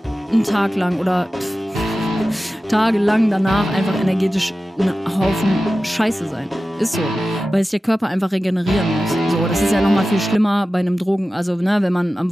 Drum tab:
CC |----------------|----------------|----------------|----------------|
RD |----------------|----------------|----------------|----------------|
HH |o-o-o-o-o-o-o-o-|o-o-o-o-o-o-o-o-|o-o-o-o-o-o-o-o-|o-o-o-o-o-o-o-o-|
SD |----o-------oo--|----o-------o---|----o-------o---|----o-------o---|
BD |o---------------|o---------------|o---------------|o---------------|

CC |----------------|x---------------|
RD |----------------|--x-x-x-x-x-x-x-|
HH |----------------|----------------|
SD |----------------|----o-o-----o---|
BD |----------------|o-------o-o-----|